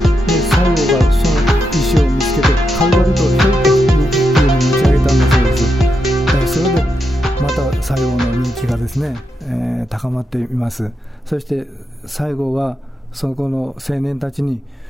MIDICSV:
0, 0, Header, 1, 7, 480
1, 0, Start_track
1, 0, Tempo, 480000
1, 1007, Time_signature, 4, 2, 24, 8
1, 13045, End_track
2, 0, Start_track
2, 0, Title_t, "Synth bell"
2, 0, Program_c, 0, 98
2, 0, Note_on_c, 0, 67, 98
2, 432, Note_off_c, 0, 67, 0
2, 2926, Note_on_c, 0, 72, 102
2, 3552, Note_off_c, 0, 72, 0
2, 3648, Note_on_c, 0, 67, 100
2, 4274, Note_off_c, 0, 67, 0
2, 6767, Note_on_c, 0, 77, 107
2, 7392, Note_off_c, 0, 77, 0
2, 7488, Note_on_c, 0, 72, 101
2, 8113, Note_off_c, 0, 72, 0
2, 13045, End_track
3, 0, Start_track
3, 0, Title_t, "Synth pluck"
3, 0, Program_c, 1, 84
3, 0, Note_on_c, 1, 67, 93
3, 432, Note_off_c, 1, 67, 0
3, 2925, Note_on_c, 1, 72, 102
3, 3552, Note_off_c, 1, 72, 0
3, 3647, Note_on_c, 1, 67, 96
3, 4273, Note_off_c, 1, 67, 0
3, 6766, Note_on_c, 1, 77, 98
3, 7392, Note_off_c, 1, 77, 0
3, 7486, Note_on_c, 1, 72, 98
3, 8113, Note_off_c, 1, 72, 0
3, 13045, End_track
4, 0, Start_track
4, 0, Title_t, "Synth arpeggio sound"
4, 0, Program_c, 2, 84
4, 46, Note_on_c, 2, 65, 87
4, 124, Note_off_c, 2, 65, 0
4, 286, Note_on_c, 2, 68, 77
4, 364, Note_off_c, 2, 68, 0
4, 526, Note_on_c, 2, 72, 104
4, 604, Note_off_c, 2, 72, 0
4, 648, Note_on_c, 2, 65, 79
4, 694, Note_off_c, 2, 65, 0
4, 889, Note_on_c, 2, 68, 77
4, 934, Note_off_c, 2, 68, 0
4, 1006, Note_on_c, 2, 65, 83
4, 1122, Note_off_c, 2, 65, 0
4, 1485, Note_on_c, 2, 68, 97
4, 1564, Note_off_c, 2, 68, 0
4, 1609, Note_on_c, 2, 72, 79
4, 1654, Note_off_c, 2, 72, 0
4, 1966, Note_on_c, 2, 65, 86
4, 2044, Note_off_c, 2, 65, 0
4, 2206, Note_on_c, 2, 68, 79
4, 2284, Note_off_c, 2, 68, 0
4, 2446, Note_on_c, 2, 72, 104
4, 2524, Note_off_c, 2, 72, 0
4, 2568, Note_on_c, 2, 65, 79
4, 2614, Note_off_c, 2, 65, 0
4, 2807, Note_on_c, 2, 68, 78
4, 2853, Note_off_c, 2, 68, 0
4, 2926, Note_on_c, 2, 65, 85
4, 3042, Note_off_c, 2, 65, 0
4, 3406, Note_on_c, 2, 67, 102
4, 3484, Note_off_c, 2, 67, 0
4, 3529, Note_on_c, 2, 72, 76
4, 3574, Note_off_c, 2, 72, 0
4, 3887, Note_on_c, 2, 65, 90
4, 3965, Note_off_c, 2, 65, 0
4, 4126, Note_on_c, 2, 67, 78
4, 4204, Note_off_c, 2, 67, 0
4, 4365, Note_on_c, 2, 72, 105
4, 4444, Note_off_c, 2, 72, 0
4, 4488, Note_on_c, 2, 65, 80
4, 4534, Note_off_c, 2, 65, 0
4, 4729, Note_on_c, 2, 67, 78
4, 4774, Note_off_c, 2, 67, 0
4, 4846, Note_on_c, 2, 65, 85
4, 4963, Note_off_c, 2, 65, 0
4, 5327, Note_on_c, 2, 67, 97
4, 5405, Note_off_c, 2, 67, 0
4, 5449, Note_on_c, 2, 72, 78
4, 5494, Note_off_c, 2, 72, 0
4, 5806, Note_on_c, 2, 65, 86
4, 5884, Note_off_c, 2, 65, 0
4, 6047, Note_on_c, 2, 67, 78
4, 6125, Note_off_c, 2, 67, 0
4, 6287, Note_on_c, 2, 72, 104
4, 6365, Note_off_c, 2, 72, 0
4, 6410, Note_on_c, 2, 65, 77
4, 6454, Note_off_c, 2, 65, 0
4, 6649, Note_on_c, 2, 67, 76
4, 6694, Note_off_c, 2, 67, 0
4, 6767, Note_on_c, 2, 65, 82
4, 6883, Note_off_c, 2, 65, 0
4, 7246, Note_on_c, 2, 67, 105
4, 7324, Note_off_c, 2, 67, 0
4, 7369, Note_on_c, 2, 72, 80
4, 7414, Note_off_c, 2, 72, 0
4, 7727, Note_on_c, 2, 65, 89
4, 7805, Note_off_c, 2, 65, 0
4, 7968, Note_on_c, 2, 67, 81
4, 8045, Note_off_c, 2, 67, 0
4, 8208, Note_on_c, 2, 72, 105
4, 8285, Note_off_c, 2, 72, 0
4, 8329, Note_on_c, 2, 65, 81
4, 8374, Note_off_c, 2, 65, 0
4, 8570, Note_on_c, 2, 67, 77
4, 8614, Note_off_c, 2, 67, 0
4, 8687, Note_on_c, 2, 65, 84
4, 8803, Note_off_c, 2, 65, 0
4, 9166, Note_on_c, 2, 67, 101
4, 9244, Note_off_c, 2, 67, 0
4, 9289, Note_on_c, 2, 72, 81
4, 9334, Note_off_c, 2, 72, 0
4, 9648, Note_on_c, 2, 65, 88
4, 9725, Note_off_c, 2, 65, 0
4, 9888, Note_on_c, 2, 72, 77
4, 9965, Note_off_c, 2, 72, 0
4, 10009, Note_on_c, 2, 79, 76
4, 10121, Note_off_c, 2, 79, 0
4, 10126, Note_on_c, 2, 65, 84
4, 10204, Note_off_c, 2, 65, 0
4, 10249, Note_on_c, 2, 77, 80
4, 10361, Note_off_c, 2, 77, 0
4, 10489, Note_on_c, 2, 67, 78
4, 10564, Note_off_c, 2, 67, 0
4, 13045, End_track
5, 0, Start_track
5, 0, Title_t, "Analog synth pad"
5, 0, Program_c, 3, 89
5, 0, Note_on_c, 3, 56, 84
5, 0, Note_on_c, 3, 58, 78
5, 0, Note_on_c, 3, 65, 93
5, 2887, Note_off_c, 3, 56, 0
5, 2888, Note_off_c, 3, 58, 0
5, 2925, Note_on_c, 3, 60, 77
5, 2925, Note_on_c, 3, 67, 91
5, 2926, Note_on_c, 3, 48, 83
5, 10566, Note_off_c, 3, 48, 0
5, 10566, Note_off_c, 3, 60, 0
5, 10566, Note_off_c, 3, 67, 0
5, 10567, Note_off_c, 3, 65, 0
5, 13045, End_track
6, 0, Start_track
6, 0, Title_t, "Analog synth bass"
6, 0, Program_c, 4, 38
6, 0, Note_on_c, 4, 29, 93
6, 983, Note_off_c, 4, 29, 0
6, 1006, Note_on_c, 4, 29, 96
6, 2903, Note_off_c, 4, 29, 0
6, 2925, Note_on_c, 4, 36, 97
6, 4822, Note_off_c, 4, 36, 0
6, 4846, Note_on_c, 4, 36, 95
6, 6743, Note_off_c, 4, 36, 0
6, 6767, Note_on_c, 4, 36, 94
6, 8663, Note_off_c, 4, 36, 0
6, 8686, Note_on_c, 4, 36, 96
6, 10583, Note_off_c, 4, 36, 0
6, 13045, End_track
7, 0, Start_track
7, 0, Title_t, "Drums"
7, 46, Note_on_c, 9, 36, 127
7, 52, Note_on_c, 9, 82, 54
7, 146, Note_off_c, 9, 36, 0
7, 152, Note_off_c, 9, 82, 0
7, 175, Note_on_c, 9, 82, 26
7, 275, Note_off_c, 9, 82, 0
7, 286, Note_on_c, 9, 46, 112
7, 292, Note_on_c, 9, 82, 100
7, 386, Note_off_c, 9, 46, 0
7, 392, Note_off_c, 9, 82, 0
7, 412, Note_on_c, 9, 82, 47
7, 512, Note_off_c, 9, 82, 0
7, 524, Note_on_c, 9, 39, 125
7, 526, Note_on_c, 9, 36, 127
7, 530, Note_on_c, 9, 82, 55
7, 624, Note_off_c, 9, 39, 0
7, 626, Note_off_c, 9, 36, 0
7, 630, Note_off_c, 9, 82, 0
7, 651, Note_on_c, 9, 82, 27
7, 751, Note_off_c, 9, 82, 0
7, 766, Note_on_c, 9, 46, 116
7, 772, Note_on_c, 9, 82, 95
7, 866, Note_off_c, 9, 46, 0
7, 871, Note_off_c, 9, 82, 0
7, 891, Note_on_c, 9, 82, 46
7, 991, Note_off_c, 9, 82, 0
7, 1006, Note_on_c, 9, 36, 127
7, 1007, Note_on_c, 9, 82, 58
7, 1106, Note_off_c, 9, 36, 0
7, 1107, Note_off_c, 9, 82, 0
7, 1134, Note_on_c, 9, 82, 30
7, 1234, Note_off_c, 9, 82, 0
7, 1245, Note_on_c, 9, 82, 84
7, 1246, Note_on_c, 9, 46, 112
7, 1345, Note_off_c, 9, 82, 0
7, 1346, Note_off_c, 9, 46, 0
7, 1367, Note_on_c, 9, 39, 36
7, 1374, Note_on_c, 9, 82, 38
7, 1467, Note_off_c, 9, 39, 0
7, 1474, Note_off_c, 9, 82, 0
7, 1480, Note_on_c, 9, 82, 52
7, 1484, Note_on_c, 9, 39, 118
7, 1486, Note_on_c, 9, 36, 127
7, 1580, Note_off_c, 9, 82, 0
7, 1584, Note_off_c, 9, 39, 0
7, 1586, Note_off_c, 9, 36, 0
7, 1615, Note_on_c, 9, 82, 29
7, 1715, Note_off_c, 9, 82, 0
7, 1721, Note_on_c, 9, 82, 104
7, 1725, Note_on_c, 9, 46, 103
7, 1821, Note_off_c, 9, 82, 0
7, 1825, Note_off_c, 9, 46, 0
7, 1842, Note_on_c, 9, 82, 42
7, 1942, Note_off_c, 9, 82, 0
7, 1966, Note_on_c, 9, 36, 127
7, 1967, Note_on_c, 9, 82, 58
7, 2066, Note_off_c, 9, 36, 0
7, 2067, Note_off_c, 9, 82, 0
7, 2083, Note_on_c, 9, 82, 27
7, 2183, Note_off_c, 9, 82, 0
7, 2205, Note_on_c, 9, 46, 113
7, 2210, Note_on_c, 9, 82, 95
7, 2305, Note_off_c, 9, 46, 0
7, 2310, Note_off_c, 9, 82, 0
7, 2338, Note_on_c, 9, 82, 45
7, 2438, Note_off_c, 9, 82, 0
7, 2444, Note_on_c, 9, 39, 123
7, 2446, Note_on_c, 9, 36, 121
7, 2449, Note_on_c, 9, 82, 59
7, 2544, Note_off_c, 9, 39, 0
7, 2546, Note_off_c, 9, 36, 0
7, 2549, Note_off_c, 9, 82, 0
7, 2573, Note_on_c, 9, 82, 28
7, 2673, Note_off_c, 9, 82, 0
7, 2684, Note_on_c, 9, 82, 107
7, 2686, Note_on_c, 9, 46, 113
7, 2784, Note_off_c, 9, 82, 0
7, 2786, Note_off_c, 9, 46, 0
7, 2806, Note_on_c, 9, 82, 43
7, 2906, Note_off_c, 9, 82, 0
7, 2926, Note_on_c, 9, 36, 125
7, 2928, Note_on_c, 9, 82, 56
7, 3026, Note_off_c, 9, 36, 0
7, 3028, Note_off_c, 9, 82, 0
7, 3047, Note_on_c, 9, 82, 27
7, 3147, Note_off_c, 9, 82, 0
7, 3166, Note_on_c, 9, 46, 105
7, 3168, Note_on_c, 9, 82, 91
7, 3266, Note_off_c, 9, 46, 0
7, 3268, Note_off_c, 9, 82, 0
7, 3285, Note_on_c, 9, 82, 41
7, 3385, Note_off_c, 9, 82, 0
7, 3400, Note_on_c, 9, 82, 56
7, 3404, Note_on_c, 9, 39, 111
7, 3406, Note_on_c, 9, 36, 118
7, 3500, Note_off_c, 9, 82, 0
7, 3504, Note_off_c, 9, 39, 0
7, 3506, Note_off_c, 9, 36, 0
7, 3530, Note_on_c, 9, 82, 26
7, 3630, Note_off_c, 9, 82, 0
7, 3644, Note_on_c, 9, 82, 87
7, 3647, Note_on_c, 9, 46, 107
7, 3744, Note_off_c, 9, 82, 0
7, 3747, Note_off_c, 9, 46, 0
7, 3772, Note_on_c, 9, 82, 40
7, 3872, Note_off_c, 9, 82, 0
7, 3887, Note_on_c, 9, 36, 123
7, 3889, Note_on_c, 9, 82, 56
7, 3986, Note_off_c, 9, 36, 0
7, 3989, Note_off_c, 9, 82, 0
7, 4003, Note_on_c, 9, 82, 25
7, 4103, Note_off_c, 9, 82, 0
7, 4121, Note_on_c, 9, 82, 100
7, 4126, Note_on_c, 9, 46, 107
7, 4221, Note_off_c, 9, 82, 0
7, 4226, Note_off_c, 9, 46, 0
7, 4250, Note_on_c, 9, 82, 41
7, 4350, Note_off_c, 9, 82, 0
7, 4364, Note_on_c, 9, 39, 118
7, 4367, Note_on_c, 9, 36, 121
7, 4367, Note_on_c, 9, 82, 52
7, 4464, Note_off_c, 9, 39, 0
7, 4467, Note_off_c, 9, 36, 0
7, 4467, Note_off_c, 9, 82, 0
7, 4490, Note_on_c, 9, 82, 24
7, 4590, Note_off_c, 9, 82, 0
7, 4606, Note_on_c, 9, 46, 102
7, 4612, Note_on_c, 9, 82, 103
7, 4706, Note_off_c, 9, 46, 0
7, 4712, Note_off_c, 9, 82, 0
7, 4720, Note_on_c, 9, 82, 40
7, 4820, Note_off_c, 9, 82, 0
7, 4845, Note_on_c, 9, 82, 54
7, 4847, Note_on_c, 9, 36, 122
7, 4945, Note_off_c, 9, 82, 0
7, 4947, Note_off_c, 9, 36, 0
7, 4966, Note_on_c, 9, 82, 27
7, 5065, Note_off_c, 9, 82, 0
7, 5086, Note_on_c, 9, 46, 104
7, 5086, Note_on_c, 9, 82, 79
7, 5186, Note_off_c, 9, 46, 0
7, 5186, Note_off_c, 9, 82, 0
7, 5207, Note_on_c, 9, 39, 36
7, 5211, Note_on_c, 9, 82, 36
7, 5307, Note_off_c, 9, 39, 0
7, 5311, Note_off_c, 9, 82, 0
7, 5325, Note_on_c, 9, 39, 115
7, 5327, Note_on_c, 9, 36, 115
7, 5334, Note_on_c, 9, 82, 59
7, 5425, Note_off_c, 9, 39, 0
7, 5427, Note_off_c, 9, 36, 0
7, 5434, Note_off_c, 9, 82, 0
7, 5449, Note_on_c, 9, 82, 27
7, 5549, Note_off_c, 9, 82, 0
7, 5567, Note_on_c, 9, 46, 103
7, 5575, Note_on_c, 9, 82, 88
7, 5667, Note_off_c, 9, 46, 0
7, 5675, Note_off_c, 9, 82, 0
7, 5683, Note_on_c, 9, 82, 38
7, 5783, Note_off_c, 9, 82, 0
7, 5807, Note_on_c, 9, 36, 121
7, 5807, Note_on_c, 9, 82, 51
7, 5907, Note_off_c, 9, 36, 0
7, 5907, Note_off_c, 9, 82, 0
7, 5927, Note_on_c, 9, 82, 25
7, 6027, Note_off_c, 9, 82, 0
7, 6042, Note_on_c, 9, 82, 102
7, 6047, Note_on_c, 9, 46, 102
7, 6142, Note_off_c, 9, 82, 0
7, 6147, Note_off_c, 9, 46, 0
7, 6172, Note_on_c, 9, 82, 40
7, 6272, Note_off_c, 9, 82, 0
7, 6284, Note_on_c, 9, 39, 117
7, 6286, Note_on_c, 9, 82, 50
7, 6287, Note_on_c, 9, 36, 123
7, 6384, Note_off_c, 9, 39, 0
7, 6386, Note_off_c, 9, 82, 0
7, 6387, Note_off_c, 9, 36, 0
7, 6410, Note_on_c, 9, 82, 24
7, 6510, Note_off_c, 9, 82, 0
7, 6526, Note_on_c, 9, 46, 104
7, 6528, Note_on_c, 9, 82, 93
7, 6626, Note_off_c, 9, 46, 0
7, 6628, Note_off_c, 9, 82, 0
7, 6653, Note_on_c, 9, 82, 37
7, 6753, Note_off_c, 9, 82, 0
7, 6767, Note_on_c, 9, 36, 122
7, 6767, Note_on_c, 9, 82, 54
7, 6867, Note_off_c, 9, 36, 0
7, 6867, Note_off_c, 9, 82, 0
7, 6887, Note_on_c, 9, 82, 25
7, 6987, Note_off_c, 9, 82, 0
7, 7006, Note_on_c, 9, 46, 103
7, 7008, Note_on_c, 9, 82, 87
7, 7106, Note_off_c, 9, 46, 0
7, 7108, Note_off_c, 9, 82, 0
7, 7130, Note_on_c, 9, 82, 39
7, 7230, Note_off_c, 9, 82, 0
7, 7244, Note_on_c, 9, 39, 120
7, 7247, Note_on_c, 9, 36, 114
7, 7253, Note_on_c, 9, 82, 53
7, 7344, Note_off_c, 9, 39, 0
7, 7347, Note_off_c, 9, 36, 0
7, 7353, Note_off_c, 9, 82, 0
7, 7372, Note_on_c, 9, 82, 27
7, 7472, Note_off_c, 9, 82, 0
7, 7485, Note_on_c, 9, 82, 81
7, 7486, Note_on_c, 9, 46, 98
7, 7585, Note_off_c, 9, 82, 0
7, 7586, Note_off_c, 9, 46, 0
7, 7616, Note_on_c, 9, 82, 37
7, 7716, Note_off_c, 9, 82, 0
7, 7727, Note_on_c, 9, 36, 119
7, 7727, Note_on_c, 9, 82, 48
7, 7827, Note_off_c, 9, 36, 0
7, 7827, Note_off_c, 9, 82, 0
7, 7844, Note_on_c, 9, 82, 23
7, 7944, Note_off_c, 9, 82, 0
7, 7963, Note_on_c, 9, 82, 90
7, 7966, Note_on_c, 9, 46, 97
7, 8063, Note_off_c, 9, 82, 0
7, 8066, Note_off_c, 9, 46, 0
7, 8089, Note_on_c, 9, 82, 38
7, 8189, Note_off_c, 9, 82, 0
7, 8204, Note_on_c, 9, 39, 121
7, 8206, Note_on_c, 9, 36, 121
7, 8209, Note_on_c, 9, 82, 54
7, 8304, Note_off_c, 9, 39, 0
7, 8306, Note_off_c, 9, 36, 0
7, 8309, Note_off_c, 9, 82, 0
7, 8327, Note_on_c, 9, 82, 23
7, 8427, Note_off_c, 9, 82, 0
7, 8446, Note_on_c, 9, 46, 100
7, 8456, Note_on_c, 9, 82, 88
7, 8545, Note_off_c, 9, 46, 0
7, 8556, Note_off_c, 9, 82, 0
7, 8567, Note_on_c, 9, 82, 37
7, 8667, Note_off_c, 9, 82, 0
7, 8686, Note_on_c, 9, 36, 116
7, 8688, Note_on_c, 9, 82, 48
7, 8786, Note_off_c, 9, 36, 0
7, 8788, Note_off_c, 9, 82, 0
7, 8812, Note_on_c, 9, 82, 24
7, 8912, Note_off_c, 9, 82, 0
7, 8925, Note_on_c, 9, 82, 86
7, 8926, Note_on_c, 9, 46, 109
7, 9025, Note_off_c, 9, 82, 0
7, 9026, Note_off_c, 9, 46, 0
7, 9046, Note_on_c, 9, 39, 39
7, 9046, Note_on_c, 9, 82, 42
7, 9146, Note_off_c, 9, 39, 0
7, 9146, Note_off_c, 9, 82, 0
7, 9163, Note_on_c, 9, 39, 122
7, 9166, Note_on_c, 9, 36, 117
7, 9170, Note_on_c, 9, 82, 47
7, 9263, Note_off_c, 9, 39, 0
7, 9266, Note_off_c, 9, 36, 0
7, 9270, Note_off_c, 9, 82, 0
7, 9298, Note_on_c, 9, 82, 25
7, 9398, Note_off_c, 9, 82, 0
7, 9405, Note_on_c, 9, 46, 99
7, 9407, Note_on_c, 9, 82, 84
7, 9505, Note_off_c, 9, 46, 0
7, 9507, Note_off_c, 9, 82, 0
7, 9529, Note_on_c, 9, 82, 37
7, 9629, Note_off_c, 9, 82, 0
7, 9646, Note_on_c, 9, 36, 118
7, 9648, Note_on_c, 9, 82, 50
7, 9746, Note_off_c, 9, 36, 0
7, 9748, Note_off_c, 9, 82, 0
7, 9775, Note_on_c, 9, 82, 23
7, 9875, Note_off_c, 9, 82, 0
7, 9885, Note_on_c, 9, 46, 104
7, 9890, Note_on_c, 9, 82, 100
7, 9985, Note_off_c, 9, 46, 0
7, 9990, Note_off_c, 9, 82, 0
7, 10011, Note_on_c, 9, 82, 43
7, 10111, Note_off_c, 9, 82, 0
7, 10120, Note_on_c, 9, 82, 49
7, 10124, Note_on_c, 9, 39, 126
7, 10126, Note_on_c, 9, 36, 119
7, 10220, Note_off_c, 9, 82, 0
7, 10224, Note_off_c, 9, 39, 0
7, 10226, Note_off_c, 9, 36, 0
7, 10250, Note_on_c, 9, 82, 23
7, 10350, Note_off_c, 9, 82, 0
7, 10363, Note_on_c, 9, 82, 87
7, 10366, Note_on_c, 9, 46, 104
7, 10463, Note_off_c, 9, 82, 0
7, 10466, Note_off_c, 9, 46, 0
7, 10490, Note_on_c, 9, 82, 35
7, 10590, Note_off_c, 9, 82, 0
7, 13045, End_track
0, 0, End_of_file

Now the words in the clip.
で最後がその石を見つけて軽々とひょいと上に持ち上げたんだそうです、えー、それでまた西郷の人気がですね、えー、高まっています。そして西郷はそこの青年たちに、